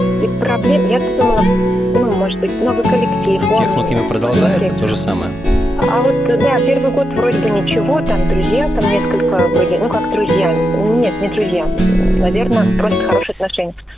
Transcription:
Already playing: B2 F#3 A3 E4 F#4 C#5
0.47 C#5
0.62 F#3 A3 E4 F#4 B4
1.00 A3 E4 F#4
1.21 A4
1.37 B2 F#3 A3 E4 F#4 B4
1.95 B4
2.10 F#3 A3 E4 F#4 G#4
2.47 A3 E4 F#4
2.68 F#4
2.83 F#2 C#3 E3 A3 C#4 F#4 A4
3.42 A4
3.57 E3 A3 C#4 F#4
3.95 E3 A3 C#4 E4 F#4
4.32 F#2 C#3 E3 A3 C#4 F#4
5.07 E3 A3 C#4 F#4
5.44 E3 A3 C#4 F#4
5.82 C#3 E3 B3 C#4 G#4 B4
6.40 B4
6.56 E3 B3 C#4 G#4
7.16 F#4
7.31 C#3 E3 B3 C#4 G#4
7.71 E4
8.06 E3 B3 C#4 G#4
8.42 B3 D#4 G#4
8.81 E3 B3 D#4 G#4 B4
9.39 B4
9.54 E3 B3 D#4 G#4
9.92 B3 D#4 A4
10.28 E3 B3 D#4 G#4 B4
11.02 E3 B3 D#4 G#4
11.40 A3 E4 F#4
11.78 B2 F#3 A3 E4 F#4
12.51 F#3 A3 E4 F#4
12.90 A3 E4 F#4 C#5
13.11 B4

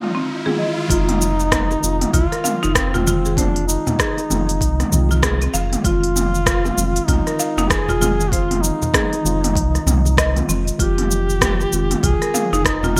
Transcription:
Already playing: D#3 G#3 C4 F4, riser
0.15 C4, shaker
0.29 open hi-hat
0.46 D#3 G#3 C4 F4 G#4, mid tom
0.59 D#5
0.78 open hi-hat, shaker
0.88 F1 D#3 G#3 C4 D#4 F4, kick, open hi-hat, shaker
1.09 mid tom, open hi-hat
1.22 shaker
1.40 shaker
1.52 kick, cross-stick, mid tom, open hi-hat, shaker
1.71 high bongo, shaker
1.80 F1 D#3 G#3 C4, shaker
1.85 F4
2.01 mid tom, open hi-hat, shaker
2.13 C2 F4, kick, open hi-hat, high conga, low conga, shaker
2.32 A#4, cross-stick, open hi-hat, shaker
2.44 F5, mid tom, shaker
2.63 F1 D#4, high bongo, shaker
2.75 C4, kick, cross-stick, open hi-hat, shaker
2.94 F4, mid tom, low conga, shaker
3.05 D#3 G#3 C4 F4, high conga, low conga, shaker
3.25 G#4, shaker
3.35 D#3 G#3 C4 D4 C5, kick, mid tom, open hi-hat, shaker
3.39 F4
3.56 open hi-hat
3.68 D#4, shaker
3.87 mid tom, low conga, shaker
3.99 G#4, kick, cross-stick, open hi-hat, shaker
4.17 open hi-hat, high bongo, shaker
4.30 F1 D#3 G#3 C4 F4, mid tom, high conga, shaker
4.49 open hi-hat, shaker
4.61 C2, kick, open hi-hat, shaker
4.80 cross-stick, mid tom, open hi-hat, shaker
4.90 C2 D#3 G#3 C4, high conga, low conga, shaker
4.94 F4
5.09 F4, high bongo, high conga, shaker
5.23 G#4, kick, cross-stick, mid tom, open hi-hat, shaker
5.42 C4, open hi-hat, shaker
5.54 F1 F5, high conga, shaker
5.73 mid tom, open hi-hat, shaker
5.82 F1 D#3 G#3 C4 F4, kick, open hi-hat, shaker
5.86 F4
6.03 open hi-hat
6.16 mid tom, shaker
6.35 shaker
6.46 kick, cross-stick, open hi-hat, shaker
6.65 mid tom, high bongo, shaker
6.75 F1 D#3 G#3 C4, shaker
6.79 F4
6.96 open hi-hat, shaker
7.08 C2 D#4 F4, kick, mid tom, open hi-hat, high conga, low conga, shaker
7.27 A#4, cross-stick, open hi-hat, shaker
7.39 F5, shaker
7.57 F1 D#4, mid tom, high bongo, shaker
7.69 G#4, kick, cross-stick, open hi-hat, shaker
7.89 F4, low conga, shaker
8.00 D#3 G#3 C4 F4, mid tom, high conga, low conga, shaker
8.20 G#4, shaker
8.30 D#3 G#3 C4 F4 C5, kick, open hi-hat, shaker
8.51 mid tom, open hi-hat
8.62 D#4, shaker
8.82 low conga, shaker
8.94 G#4, kick, cross-stick, mid tom, open hi-hat, shaker
9.12 open hi-hat, high bongo, shaker
9.24 F1 D#3 G#3 C4 F4, high conga, shaker
9.44 mid tom, open hi-hat, shaker
9.55 C2, kick, open hi-hat, shaker
9.75 cross-stick, open hi-hat, shaker
9.86 C2, mid tom, high conga, low conga, shaker
10.05 high bongo, high conga, shaker
10.17 D#5, kick, cross-stick, open hi-hat, shaker
10.35 D#3 G#3 C4 F4, mid tom, open hi-hat, shaker
10.49 F1 C4, high conga, shaker
10.67 open hi-hat, shaker
10.78 F1 D#3 F3 G#3 C4 F4 G4, kick, open hi-hat, shaker
10.98 mid tom, open hi-hat
11.11 shaker
11.30 shaker
11.41 kick, cross-stick, mid tom, open hi-hat, shaker
11.60 high bongo, shaker
11.70 F1 D#3 G#3 C4 F4, shaker
11.91 mid tom, open hi-hat, shaker
12.03 C2 F4 G#4, kick, open hi-hat, high conga, low conga, shaker
12.22 A#4, cross-stick, open hi-hat, shaker
12.34 F5, mid tom, shaker
12.52 F1 D#4, high bongo, shaker
12.65 D#4, kick, cross-stick, open hi-hat, shaker
12.83 F4, mid tom, low conga, shaker
12.96 D#3 G#3, high conga, low conga

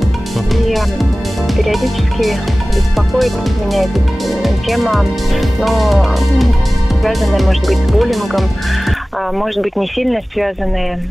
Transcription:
0.01 G1 G3 A#3 D4 F4 G4 A4 F5 A5, kick, closed hi-hat
0.14 closed hi-hat, high woodblock
0.26 open hi-hat
0.39 closed hi-hat
0.51 kick, snare, closed hi-hat
0.63 F1, closed hi-hat
0.76 C2, open hi-hat
0.88 closed hi-hat
1.00 G3 A#3 D4 F4 A4, kick, closed hi-hat
1.13 closed hi-hat
1.25 G2, open hi-hat
1.36 D2 G3 A#3 D4 F4 A4, closed hi-hat
1.49 kick, snare, closed hi-hat
1.62 closed hi-hat
1.74 G1, open hi-hat, high woodblock
1.87 open hi-hat
1.98 G3 A#3 D4 F4 A4, kick, closed hi-hat
2.11 G1, closed hi-hat, high woodblock
2.23 open hi-hat
2.35 closed hi-hat
2.48 kick, snare, closed hi-hat
2.60 F1, closed hi-hat, high woodblock
2.72 C2, open hi-hat
2.85 closed hi-hat
2.97 G3 A#3 D4 F4 A4, kick, closed hi-hat
3.09 closed hi-hat
3.21 G1, open hi-hat
3.33 G3 A#3 D4 F4 A4, closed hi-hat
3.46 G1, kick, snare, closed hi-hat
3.59 closed hi-hat
3.71 open hi-hat
3.83 closed hi-hat
3.94 C2 G3 C4 D4 D#4 A#4 C5 A#5 C6, kick, closed hi-hat
4.08 closed hi-hat, high woodblock
4.20 open hi-hat
4.32 closed hi-hat
4.45 kick, snare, closed hi-hat
4.57 A#1, closed hi-hat
4.69 F2, open hi-hat
4.81 closed hi-hat
4.93 G3 C4 D4 D#4 A#4, kick, closed hi-hat
5.06 closed hi-hat
5.18 G1, open hi-hat
5.30 G1 G3 C4 D4 D#4 A#4, closed hi-hat
5.43 kick, snare, closed hi-hat
5.55 closed hi-hat
5.67 C2, open hi-hat, high woodblock
5.80 open hi-hat
5.91 G3 C4 D4 D#4 A#4, kick, closed hi-hat
6.04 C2, closed hi-hat, high woodblock
6.16 open hi-hat
6.29 closed hi-hat
6.41 kick, snare, closed hi-hat
6.53 A#1, closed hi-hat, high woodblock
6.65 F2, open hi-hat
6.78 closed hi-hat
6.90 G3 C4 D4 D#4 A#4, kick, closed hi-hat
7.03 closed hi-hat
7.15 C2, open hi-hat
7.27 G3 C4 D4 D#4 D5, closed hi-hat
7.39 C2, kick, snare, closed hi-hat
7.52 closed hi-hat
7.64 G3 C4 D4 D#4 A#4, open hi-hat
7.76 closed hi-hat
7.88 G1 G3 A#3 D4 F4 A4 F5 A5, kick, closed hi-hat
8.01 closed hi-hat, high woodblock
8.13 open hi-hat
8.26 closed hi-hat
8.38 kick, snare, closed hi-hat
8.50 F1, closed hi-hat
8.62 C2, open hi-hat
8.75 closed hi-hat
8.86 G3 A#3 D4 F4 A4, kick, closed hi-hat

